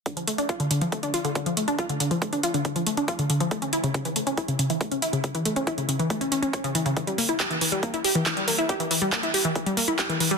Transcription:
<<
  \new Staff \with { instrumentName = "Synth arpeggio sound" } { \clef bass \time 4/4 \key d \minor \tempo 4 = 139 d16 f16 a16 d'16 f'16 d16 d16 f16 a16 d'16 f'16 d16 d16 f16 a16 d'16 | f'16 d16 d16 f16 a16 d'16 f'16 d16 d16 f16 a16 d'16 f'16 d16 d16 f16 | a16 cis'16 e'16 cis16 cis16 e16 a16 cis'16 e'16 cis16 cis16 e16 a16 cis'16 e'16 cis16 | cis16 e16 a16 cis'16 e'16 cis16 cis16 e16 a16 cis'16 cis'16 cis'16 cis''16 cis16 e16 cis16 |
e16 g16 bes16 e'16 g'16 e16 e16 g16 bes16 e'16 g'16 e16 e16 g16 bes16 e'16 | g'16 e16 e16 g16 bes16 e'16 g'16 e16 e16 g16 bes16 e'16 g'16 e16 e16 g16 | }
  \new DrumStaff \with { instrumentName = "Drums" } \drummode { \time 4/4 <hh bd>16 hh16 hh16 hh16 <hh bd>16 hh16 hh16 hh16 <hh bd>16 hh16 hh16 hh16 <hh bd>16 hh16 hh16 hh16 | <hh bd>16 hh16 hh16 hh16 <hh bd>16 hh16 hh16 hh16 <hh bd>16 hh16 hh16 hh16 <hh bd>16 hh16 hh16 hh16 | <hh bd>16 hh16 hh16 hh16 <hh bd>16 hh16 hh16 hh16 <hh bd>16 hh16 hh16 hh16 <hh bd>16 hh16 hh16 hh16 | <hh bd>16 hh16 hh16 hh16 <hh bd>16 hh16 hh16 hh16 <hh bd>16 hh16 hh16 hh16 <hh bd>16 hh16 hh16 hh16 |
<hh bd>16 hh16 hho16 hh16 <hc hh bd>16 hh16 hho16 hh16 <hh bd>16 hh16 hho16 hh16 <hc hh bd>16 hh16 hho16 hh16 | <hh bd>16 hh16 hho16 hh16 <hc hh bd>16 hh16 hho16 hh16 <hh bd>16 hh16 hho16 hh16 <hc hh bd>16 hh16 hho16 hh16 | }
>>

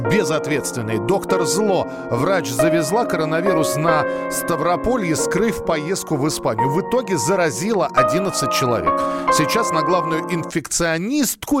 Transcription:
<<
  \new Staff \with { instrumentName = "Grand piano" } { \time 6/8 \key bes \minor \tempo 4. = 46 bes'4. bes'4. | ees''4 des''8 c''4. | bes'4. <bes' bes''>4. | <ees'' ees'''>4 <des'' des'''>8 <c'' c'''>4. | }
  \new Staff \with { instrumentName = "Grand piano" } { \clef bass \time 6/8 \key bes \minor <bes,, des>8 f,8 f'8 des8 c8 des8 | bes,,8 des8 ges'8 des8 c8 des8 | ees,8 ges8 f'8 ges8 f8 ges8 | bes,,8 f8 des'8 f8 ees8 f8 | }
>>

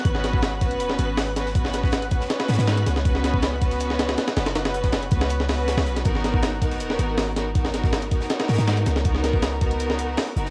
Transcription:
<<
  \new Staff \with { instrumentName = "Synth texture" } { \time 4/4 \key gis \minor \tempo 4 = 160 <fis'' fis'''>1~ | <fis'' fis'''>1~ | <fis'' fis'''>1~ | <fis'' fis'''>1 |
r1 | r1 | r1 | }
  \new Staff \with { instrumentName = "String section" } { \time 4/4 \key gis \minor <b cis' fis' b'>4. <b cis' fis' b'>2 <b cis' fis' b'>8 | <b cis' fis' b'>4. <b cis' fis' b'>2~ <b cis' fis' b'>8 | <b cis' fis' b'>4. <b cis' fis' b'>2 <b cis' fis' b'>8 | <b cis' fis' b'>4. <b cis' fis' b'>4 <b cis' fis' b'>4. |
<b dis' fis' ais'>4. <b dis' fis' ais'>2 <b dis' fis' ais'>8 | <b dis' fis' ais'>4. <b dis' fis' ais'>2~ <b dis' fis' ais'>8 | <b dis' fis' ais'>4. <b dis' fis' ais'>2 <b dis' fis' ais'>8 | }
  \new Staff \with { instrumentName = "808-style bass" } { \clef bass \time 4/4 \key gis \minor gis,,2 dis,,8 gis,,4.~ | gis,,4. r4 gis,16 gis,8. cis,8~ | cis,2. r8 fis,,8~ | fis,,4. cis,4.~ cis,16 cis,16 b,,8 |
gis,,2 dis,,8 gis,,4.~ | gis,,4. r4 gis,16 gis,8. cis,8~ | cis,2. r8 fis,,8 | }
  \new DrumStaff \with { instrumentName = "Drums" } \drummode { \time 4/4 <hh bd>16 sn16 <hh sn>16 bd16 <hh sn>8 <hh bd>16 hh16 hh16 sn16 hh8 <hh hho sn>8 <hh sn>16 sn16 | <hh bd>16 sn16 <hh sn>16 <bd sn>16 <hh sn>16 hh16 <hh bd>16 sn16 <hh sn>16 <hh sn>16 <hh sn>32 <hh sn>32 <hh sn>16 <hh sn>16 hh16 <hh sn>16 <hh sn>16 | <hh bd>16 sn16 <hh sn>16 bd16 <hh sn>8 <hh bd>16 <hh sn>16 hh16 sn16 <hh sn>16 <hh sn>16 <hh sn>16 <hh sn>16 <hh sn>16 <hh sn>16 | <hh sn>16 <hh sn>16 hh16 <hh bd sn>16 <hh sn>16 hh16 <hh bd>16 <hh sn>16 hh16 sn16 <hh hho sn>8 <hh sn>16 <hho sn>16 hh16 <hh sn>16 |
<hh bd>16 sn16 <hh sn>16 bd16 <hh sn>8 <hh bd>16 <hh sn>16 hh16 sn16 hh8 <hh hho sn>8 <hh sn>8 | <hh bd>16 sn16 <hh sn>16 <bd sn>16 <hh sn>16 hh16 <hh bd>16 sn16 <hh sn>16 <hh sn>16 <hh sn>32 <hh sn>32 <hh sn>16 <hh sn>16 hh16 <hh sn>16 <hh sn>16 | <hh bd>16 sn16 <hh sn>16 bd16 <hh sn>8 <hh bd>16 hh16 hh16 sn16 hh8 <hh hho sn>8 hh16 sn16 | }
>>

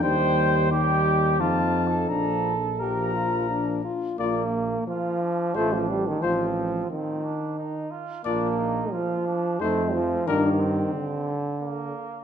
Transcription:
<<
  \new Staff \with { instrumentName = "Trumpet" } { \time 3/4 \key bes \major \tempo 4 = 89 g''4 g''4 a''4 | bes''8 r8 bes''4. r8 | d''8 r4. c''8 r8 | c''8 r2 r8 |
d''8 r4. c''8 r8 | bes'8 r2 r8 | }
  \new Staff \with { instrumentName = "French horn" } { \time 3/4 \key bes \major ees'4 ees'4 ees'4 | d'8 r8 g'8 f'8 d'8 f'8 | f'8 r4. f'8 r8 | f'8 r2 r8 |
f'8 r4. ees'8 r8 | d'8 r2 r8 | }
  \new Staff \with { instrumentName = "Flugelhorn" } { \time 3/4 \key bes \major c''4 g'4 \tuplet 3/2 { f'4 a'8 } | a'4 bes'4. r8 | r4 f'8 d'4. | c'4 c'8 d'8 ees'8 f'8 |
d'8 ees'8 f'8 d'8 c'4 | bes8 c'4 r8 bes4 | }
  \new Staff \with { instrumentName = "Trombone" } { \clef bass \time 3/4 \key bes \major g4 g4 f4 | f8 r8 f4. r8 | bes4 f4 a16 f16 g16 ees16 | f4 ees4. r8 |
bes4 f4 a8 f8 | ees4 d4. r8 | }
  \new Staff \with { instrumentName = "Tuba" } { \clef bass \time 3/4 \key bes \major ees,2 f,4 | bes,,2~ bes,,8 r8 | bes,,4 r4 a,,4 | a,,4 r2 |
bes,,4 r4 f,4 | g,4 r2 | }
>>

